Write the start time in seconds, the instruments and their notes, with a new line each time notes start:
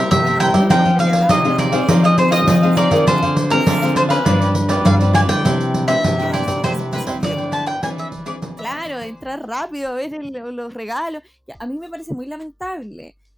Already playing: nylon-string guitar G3 A#3 E4, cavaquinho A#4 C5 E5
0.11 nylon-string guitar G2 C3, mandolin E5, pandeiro
0.26 cavaquinho A#4 C5 E5, pandeiro
0.40 nylon-string guitar G3 A#3 E4, cavaquinho E4 A#4 C5 E5, mandolin G5, pandeiro
0.54 nylon-string guitar G3, cavaquinho A#4 C5 E5, pandeiro
0.69 nylon-string guitar F3 C4 D#4 G#4, cavaquinho D#4 G#4 C5 F5, mandolin G5, pandeiro
0.85 nylon-string guitar F3, cavaquinho G#4 C5 F5, pandeiro
0.99 nylon-string guitar C4 D#4 G#4, mandolin F5, muted cavaquinho stroke, pandeiro
1.13 pandeiro
1.29 nylon-string guitar C3, cavaquinho D#4 G#4 C5 F5, mandolin D#5, pandeiro
1.44 nylon-string guitar C4 D#4 G#4, cavaquinho G#4 C5 F5, pandeiro
1.58 cavaquinho D#4 G#4 C5 F5, mandolin D5, pandeiro
1.72 nylon-string guitar C4 D#4 G#4, cavaquinho G#4 C5 F5, pandeiro
1.88 nylon-string guitar F3 C4 D#4 G#4, cavaquinho D#4 G#4 C5 F5, pandeiro
2.03 cavaquinho G#4 C5 F5, mandolin D#5, pandeiro
2.17 nylon-string guitar C4 D#4 G#4, mandolin C5, muted cavaquinho stroke, pandeiro
2.31 cavaquinho G#4 C5 F5, mandolin D#5, pandeiro
2.48 nylon-string guitar C3 F3, pandeiro
2.62 nylon-string guitar C4 D#4 G#4, cavaquinho G#4 C5 F5, pandeiro
2.77 cavaquinho D#4 G#4 C5 F5, mandolin D5, pandeiro
2.91 nylon-string guitar D#3 C4 F4 G#4, cavaquinho G#4 C5 F5, pandeiro
3.07 nylon-string guitar D3, cavaquinho D4 G#4 C5 F5, mandolin C5, pandeiro
3.22 nylon-string guitar D3, cavaquinho G#4 C5 F5, pandeiro
3.36 muted cavaquinho stroke, pandeiro
3.50 nylon-string guitar C4 F4 G#4, mandolin A#4, pandeiro
3.66 nylon-string guitar D3, cavaquinho D4 G#4 C5 F5, pandeiro
3.82 nylon-string guitar C4 F4 G#4, cavaquinho G#4 C5 F5, pandeiro
3.95 cavaquinho D4 G#4 C5 F5, mandolin C5, pandeiro
4.09 cavaquinho G#4 C5 F5, mandolin B4, pandeiro
4.25 nylon-string guitar G2 F3 B3 D4, cavaquinho F4 G4 B4 D5, pandeiro
4.40 cavaquinho G4 B4 D5, pandeiro
4.54 muted cavaquinho stroke, pandeiro
4.69 nylon-string guitar F3 B3 D4, cavaquinho G4 B4 D5, pandeiro
4.85 nylon-string guitar G2 D3, mandolin F5, pandeiro
4.99 nylon-string guitar F3 B3 D4, cavaquinho G4 B4 D5, pandeiro
5.13 cavaquinho F4 G4 B4 D5, mandolin G#5, pandeiro
5.28 nylon-string guitar D3 E3 D4, cavaquinho G4 B4 D5, mandolin G5, pandeiro
5.44 nylon-string guitar C3, cavaquinho E4 B4 C5 G5, pandeiro
5.60 pandeiro
5.74 pandeiro
5.87 nylon-string guitar E3 B3 D4, cavaquinho E4 B4 C5 G5, mandolin E5, pandeiro
6.04 nylon-string guitar G2 C3, pandeiro
6.19 nylon-string guitar E3 B3 D4, cavaquinho B4 C5 G5, pandeiro
6.33 cavaquinho E4 B4 C5 G5, mandolin D5, pandeiro
6.47 nylon-string guitar C3 E3 B3 D4, cavaquinho B4 C5 G5, pandeiro
6.63 nylon-string guitar C3 E3 B3 D4, cavaquinho E4 B4 C5 G5, mandolin C5, pandeiro
6.79 pandeiro
6.92 nylon-string guitar E3 B3 D4, cavaquinho E4 B4 C5 G5, mandolin B4, pandeiro
7.07 nylon-string guitar C4, cavaquinho E4 B4 C5 G5, pandeiro
7.23 nylon-string guitar G2 D3, mandolin D5, pandeiro
7.37 nylon-string guitar E3 B3 D4, cavaquinho B4 C5 G5, pandeiro
7.51 cavaquinho E4 B4 C5 G5, mandolin A5, pandeiro
7.66 cavaquinho B4 C5 G5, mandolin G5, pandeiro
7.82 nylon-string guitar E3 C4 D4 G#4, cavaquinho E4 G#4 B4 D5, mandolin G#5, pandeiro
7.98 mandolin E5, pandeiro
8.12 pandeiro
8.25 nylon-string guitar C4 D4 G#4, cavaquinho E4 G#4 B4 D5, mandolin D5, pandeiro
8.42 nylon-string guitar B2 E3, pandeiro
8.57 cavaquinho G#4 B4 D5, mandolin E5, pandeiro
8.71 nylon-string guitar C4 D4 G#4, cavaquinho E4 G#4 B4 D5, pandeiro
8.85 nylon-string guitar E3, cavaquinho G#4 B4 D5, mandolin D5, pandeiro
9.01 nylon-string guitar E3 C4 D4 G#4, cavaquinho E4 G#4 B4 D5, mandolin C5, pandeiro
9.17 pandeiro
9.30 cavaquinho E4 G#4 B4 D5, pandeiro
9.44 nylon-string guitar E3 C4 D4 G#4, cavaquinho E4 G#4 B4 D5, pandeiro
9.60 nylon-string guitar B2 E3, pandeiro
9.76 cavaquinho G#4 B4 D5, pandeiro
9.89 nylon-string guitar C4 D4 G#4, cavaquinho E4 G#4 B4 D5, pandeiro
10.04 cavaquinho G#4 B4 D5, pandeiro